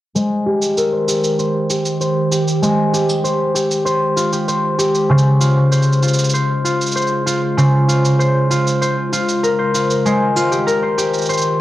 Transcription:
0.15 5.10 D#3 medium
0.15 2.62 G#3 medium
0.15 0.92 C5 medium
0.15 cabasa soft
0.46 1.07 G4 medium
0.62 11.61 G#3 medium
0.62 cabasa soft
0.77 2.89 A#4 medium
0.77 cabasa soft
0.92 1.38 C5 soft
1.08 1.69 G4 soft
1.08 cabasa medium
1.24 cabasa soft
1.30 6.11 G4 medium
1.39 2.00 C5 medium
1.39 cabasa soft
1.70 2.31 G4 soft
1.70 cabasa medium
1.85 cabasa soft
1.96 11.61 C5 medium
2.01 2.62 C5 medium
2.01 cabasa soft
2.31 2.93 G4 soft
2.31 cabasa medium
2.48 cabasa soft
2.62 8.48 G#3 medium
2.62 3.23 C5 medium
2.62 cabasa soft
2.93 3.54 G4 medium
2.93 cabasa medium
3.09 cabasa soft
3.24 3.85 C5 medium
3.24 cabasa soft
3.55 4.32 G4 medium
3.55 cabasa medium
3.71 cabasa soft
3.85 4.48 C5 medium
3.85 cabasa soft
4.17 5.40 F4 soft
4.17 cabasa medium
4.33 4.78 G4 soft
4.33 cabasa soft
4.48 5.10 C5 medium
4.48 cabasa soft
4.78 7.14 G4 medium
4.78 cabasa medium
4.95 cabasa soft
5.09 7.56 C#3 medium
5.09 10.05 C#3 medium
5.09 5.71 C5 medium
5.18 cabasa soft
5.40 6.02 F4 medium
5.40 cabasa medium
5.72 6.33 C5 medium
5.72 cabasa soft
5.82 cabasa soft
5.93 cabasa soft
6.03 6.64 F4 medium
6.03 cabasa soft
6.08 cabasa soft
6.14 cabasa soft
6.19 cabasa medium
6.24 cabasa medium
6.29 cabasa medium
6.34 6.95 C5 medium
6.34 cabasa soft
6.56 11.39 F4 medium
6.64 7.26 F4 soft
6.64 cabasa medium
6.81 cabasa soft
6.86 cabasa soft
6.91 7.57 C5 medium
6.91 cabasa soft
6.97 cabasa soft
7.07 cabasa soft
7.26 7.88 F4 soft
7.26 cabasa medium
7.57 10.09 C#3 medium
7.57 8.19 C5 medium
7.57 cabasa soft
7.88 8.50 F4 medium
7.88 cabasa medium
8.05 cabasa soft
8.19 8.81 C5 medium
8.19 cabasa soft
8.50 9.12 F4 medium
8.50 cabasa medium
8.67 cabasa soft
8.81 9.58 C5 medium
8.81 cabasa soft
9.12 9.74 F4 medium
9.12 cabasa medium
9.28 cabasa soft
9.43 10.66 A#4 medium
9.43 cabasa soft
9.58 10.05 C5 soft
9.74 10.36 F4 soft
9.74 cabasa medium
9.90 cabasa soft
10.05 11.61 D#3 medium
10.05 11.61 G#3 medium
10.05 10.82 C5 medium
10.05 cabasa soft
10.36 11.61 F4 medium
10.36 cabasa medium
10.51 10.97 G4 soft
10.51 cabasa soft
10.67 11.61 A#4 medium
10.67 cabasa soft
10.82 11.28 C5 soft
10.98 11.59 G4 medium
10.98 cabasa medium
11.03 11.61 G4 medium
11.14 cabasa soft
11.18 cabasa soft
11.22 cabasa soft
11.25 11.61 C5 medium
11.25 cabasa soft
11.29 cabasa soft
11.33 cabasa soft
11.38 cabasa soft
11.41 cabasa soft

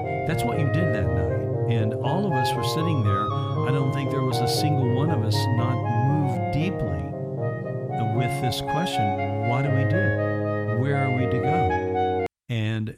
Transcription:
0.00 0.56 F#2 medium
0.00 0.28 A#2 medium
0.00 0.27 C3 medium
0.00 0.56 C3 medium
0.00 0.56 C#3 medium
0.00 0.56 D#3 medium
0.00 0.55 A#3 soft
0.00 0.50 D#4 medium
0.00 0.56 A#4 soft
0.00 0.28 F5 medium
0.28 0.52 A#2 medium
0.28 0.56 A#2 medium
0.28 0.55 F5 medium
0.50 0.64 G#2 medium
0.50 2.07 G#2 medium
0.50 2.05 C4 medium
0.50 2.06 D#4 medium
0.50 2.03 G#4 medium
0.50 1.03 D#5 medium
0.78 1.05 C3 medium
0.78 1.28 C3 medium
1.03 1.30 A#2 medium
1.03 1.54 A#2 medium
1.03 1.28 D#5 loud
1.28 1.55 C3 medium
1.28 1.78 C3 medium
1.28 1.35 C5 medium
1.54 1.78 A#2 medium
1.54 2.07 A#2 medium
1.79 2.03 C3 medium
1.79 2.07 C3 medium
2.01 2.28 C#3 medium
2.01 3.29 C#3 medium
2.01 3.56 F4 medium
2.01 3.57 G#4 medium
2.01 3.56 C#5 medium
2.01 2.11 G#5 medium
2.29 2.54 C3 medium
2.29 3.05 C3 medium
2.29 2.54 G#5 loud
2.54 2.81 A#2 medium
2.54 3.58 A#2 medium
2.54 2.81 C6 loud
2.80 3.04 G#2 medium
2.80 3.58 G#2 medium
2.80 3.04 C#6 medium
3.05 3.29 C3 medium
3.05 3.58 C3 medium
3.05 3.31 D#6 loud
3.30 3.54 C#3 medium
3.30 3.58 C#3 medium
3.30 3.55 C#6 medium
3.52 3.80 D#3 medium
3.52 5.07 A#3 medium
3.52 5.03 D#4 medium
3.52 5.09 F#4 medium
3.52 4.32 C6 loud
3.56 5.09 D#3 medium
3.80 4.04 C#3 medium
3.80 5.09 C#3 soft
4.05 4.30 C3 medium
4.05 5.09 C3 medium
4.31 4.56 A#2 medium
4.31 5.09 A#2 medium
4.31 4.55 F#5 loud
4.56 5.06 G#2 medium
4.56 4.83 G#2 medium
4.56 4.82 F#5 medium
4.81 5.06 F#2 medium
4.81 5.09 F#2 medium
4.81 5.06 A#5 medium
5.03 5.32 G#2 medium
5.03 6.63 G#2 medium
5.03 6.61 C4 medium
5.03 6.57 D#4 medium
5.03 6.62 G#4 medium
5.03 5.13 G#5 loud
5.33 5.57 C#3 medium
5.33 6.63 C#3 medium
5.33 5.59 A#5 loud
5.57 6.33 F3 medium
5.57 5.84 F3 medium
5.57 5.83 C6 loud
5.83 6.08 G#3 medium
5.83 6.62 G#3 medium
5.83 6.21 G#5 medium
6.08 8.17 F#3 medium
6.08 6.36 F#3 medium
6.22 6.36 F#5 medium
6.34 6.62 F3 soft
6.34 6.59 F3 medium
6.34 6.59 F5 medium
6.57 6.88 D#3 medium
6.57 8.17 D#3 medium
6.57 8.15 A#3 soft
6.57 8.15 D#4 soft
6.57 8.16 F#4 medium
6.57 7.08 D#5 medium
6.86 7.11 C#3 medium
6.86 7.88 C#3 soft
7.12 7.36 C3 medium
7.12 7.62 C3 soft
7.37 7.49 A#2 medium
7.37 8.17 A#2 medium
7.37 7.62 D#5 medium
7.63 7.88 C3 medium
7.63 8.17 C3 soft
7.63 7.70 D#5 medium
7.88 8.14 C#3 medium
7.88 8.14 C#3 soft
7.88 8.14 F#5 medium
8.12 9.68 C#3 medium
8.12 9.69 C#3 medium
8.12 9.67 C#4 medium
8.12 9.68 F4 medium
8.12 9.64 G#4 medium
8.16 8.40 F5 loud
8.41 8.47 F#5 loud
8.66 8.91 G#5 loud
8.92 9.16 F#5 loud
9.17 9.23 F5 loud
9.41 9.67 F5 loud
9.63 11.20 G#2 medium
9.63 11.21 G#2 medium
9.63 11.14 D#4 medium
9.63 11.19 G#4 medium
9.63 11.20 C5 medium
9.63 9.91 D#5 loud
9.91 10.16 C#5 loud
10.17 10.42 D#5 loud
10.42 10.66 D#5 loud
10.66 10.72 D#5 loud
10.92 11.19 F5 loud
11.15 12.27 F#2 medium
11.15 12.27 D#4 medium
11.15 12.27 A#4 medium
11.15 11.44 D#5 loud
11.15 12.27 D#5 medium
11.43 11.68 F#5 loud
11.69 11.75 G#5 loud
11.93 12.20 F#5 loud
12.19 12.27 F5 loud

